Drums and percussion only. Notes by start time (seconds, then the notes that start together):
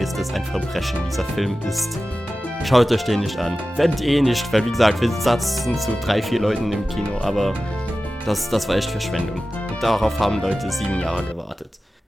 0.12 high bongo, high conga, short guiro, maracas
0.29 high bongo, high conga, high timbale, long guiro, claves, maracas
0.45 high conga, high timbale, maracas
0.62 high bongo, high conga, low timbale, short guiro, maracas
0.78 high bongo, short guiro, maracas
0.95 high bongo, high conga, high timbale, long guiro, claves, maracas
1.12 high bongo, high conga, maracas
1.28 high bongo, low bongo, high conga, high timbale, low timbale, short guiro, claves, maracas
1.45 high bongo, high conga, short guiro, maracas
1.61 high bongo, high conga, long guiro, maracas
1.78 high conga, high timbale, claves, maracas
1.94 high bongo, high conga, low timbale, short guiro, maracas
2.11 high bongo, high conga, short guiro, maracas
2.27 high bongo, high conga, low conga, high timbale, long guiro, claves, maracas
2.44 high bongo, high conga, maracas
2.60 high bongo, low bongo, high conga, high timbale, low timbale, short guiro, maracas
2.77 high bongo, high conga, short guiro, maracas
2.93 high bongo, high conga, high timbale, long guiro, claves, maracas
3.09 high conga, high timbale, maracas
3.26 high bongo, high conga, low timbale, short guiro, maracas
3.42 high bongo, high conga, short guiro, maracas
3.59 high bongo, high conga, high timbale, long guiro, claves, maracas
3.75 high bongo, high conga, maracas
3.91 high bongo, low bongo, high conga, high timbale, low timbale, short guiro, claves, maracas
4.08 high bongo, high conga, short guiro, maracas
4.24 high bongo, high conga, long guiro, maracas
4.41 high conga, high timbale, claves, maracas
4.57 high bongo, high conga, low timbale, short guiro, maracas
4.74 high bongo, high conga, short guiro, maracas
4.91 high bongo, high conga, low conga, high timbale, long guiro, claves, maracas
5.08 high bongo, high conga
5.23 high bongo, low bongo, high conga, high timbale, low timbale, short guiro, maracas
5.39 high bongo, high conga, short guiro, maracas
5.56 high bongo, high conga, high timbale, long guiro, claves, maracas
5.73 high conga, high timbale, maracas
5.89 high bongo, low conga, high timbale, short guiro, maracas
6.06 high bongo, high conga, high timbale, short guiro, maracas
6.23 low conga, low timbale, long guiro, claves, maracas
6.40 low conga
6.56 low conga, low timbale, short guiro, claves, maracas
6.72 low bongo, low conga, low timbale, short guiro, maracas
6.89 high conga, long guiro, maracas
7.06 high conga, high timbale, claves
7.21 high conga, low timbale, short guiro, maracas
7.38 high conga, short guiro, maracas
7.55 high conga, low conga, high timbale, long guiro, claves, maracas
7.72 high conga, low conga
7.88 high conga, high timbale, low timbale, short guiro, maracas
8.04 high conga, short guiro, maracas
8.21 high conga, high timbale, long guiro, claves, maracas
8.37 high conga, high timbale
8.54 high conga, low timbale, short guiro, maracas
8.70 high conga, short guiro, maracas
8.87 high conga, high timbale, long guiro, claves, maracas
9.03 high conga, maracas
9.19 high conga, high timbale, low timbale, short guiro, claves, maracas
9.36 high conga, short guiro, maracas
9.53 high conga, long guiro, maracas
9.69 high conga, high timbale, claves
9.85 high conga, low timbale, short guiro, maracas
10.02 high conga, short guiro, maracas
10.18 high conga, low conga, high timbale, long guiro, claves, maracas
10.35 high conga, low conga
10.51 high conga, high timbale, low timbale, short guiro, maracas
10.68 high conga, short guiro, maracas
10.84 high conga, high timbale, long guiro, claves, maracas
11.00 high conga, high timbale
11.17 high conga, low timbale, short guiro, maracas